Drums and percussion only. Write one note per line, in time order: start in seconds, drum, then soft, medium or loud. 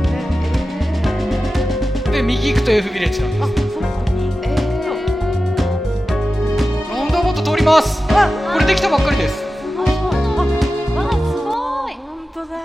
0.04 kick medium
0.04 snare medium
0.19 snare medium
0.31 snare medium
0.43 snare medium
0.54 kick loud
0.54 snare medium
0.54 clap medium
0.69 snare medium
0.81 snare medium
0.93 snare medium
1.04 kick loud
1.04 snare medium
1.19 snare medium
1.31 snare medium
1.44 snare medium
1.55 kick loud
1.55 snare medium
1.55 clap medium
1.70 snare medium
1.82 snare loud
1.95 snare medium
2.06 kick loud
2.06 closed hi-hat medium
2.19 closed hi-hat medium
2.31 closed hi-hat medium
2.44 closed hi-hat soft
2.56 kick loud
2.56 snare loud
2.56 clap medium
2.58 clap medium
2.69 closed hi-hat soft
2.81 closed hi-hat medium
2.94 closed hi-hat soft
3.06 kick medium
3.06 closed hi-hat medium
3.19 closed hi-hat medium
3.32 snare soft
3.32 closed hi-hat medium
3.45 closed hi-hat medium
3.57 kick loud
3.57 snare loud
3.57 clap medium
3.70 closed hi-hat soft
3.82 open hi-hat medium
3.94 closed hi-hat medium
4.07 kick medium
4.07 closed hi-hat medium
4.19 closed hi-hat soft
4.31 closed hi-hat medium
4.45 closed hi-hat medium
4.57 kick loud
4.57 snare loud
4.57 clap medium
4.70 closed hi-hat soft
4.82 closed hi-hat medium
4.95 closed hi-hat soft
5.08 kick medium
5.08 closed hi-hat medium
5.21 closed hi-hat soft
5.33 closed hi-hat medium
5.46 closed hi-hat medium
5.58 kick loud
5.58 snare loud
5.58 clap medium
5.71 closed hi-hat soft
5.85 open hi-hat medium
5.96 closed hi-hat medium
6.09 kick loud
6.09 closed hi-hat medium
6.21 closed hi-hat soft
6.34 closed hi-hat medium
6.47 closed hi-hat medium
6.59 kick loud
6.59 snare loud
6.59 clap medium
6.61 clap medium
6.73 closed hi-hat medium
6.85 closed hi-hat medium
6.98 closed hi-hat soft
7.09 kick loud
7.09 closed hi-hat medium
7.22 closed hi-hat medium
7.35 closed hi-hat medium
7.48 closed hi-hat medium
7.59 kick loud
7.59 snare loud
7.59 clap medium
7.61 clap medium
7.74 closed hi-hat soft
7.86 open hi-hat medium
7.98 closed hi-hat medium
8.10 kick loud
8.10 snare loud
8.10 crash medium
8.61 kick loud
8.61 snare loud
8.98 kick loud
8.98 snare loud
9.11 kick loud
9.11 snare loud
9.87 kick loud
9.87 snare loud
9.87 crash medium
10.12 kick medium
10.12 crash loud
10.24 closed hi-hat soft
10.37 closed hi-hat medium
10.49 closed hi-hat medium
10.62 kick loud
10.62 snare loud
10.62 clap loud
10.62 clap medium
10.74 closed hi-hat medium
10.86 closed hi-hat medium
11.00 closed hi-hat soft
11.12 kick loud
11.12 closed hi-hat medium
11.25 closed hi-hat medium
11.37 snare soft
11.37 closed hi-hat medium
11.50 closed hi-hat medium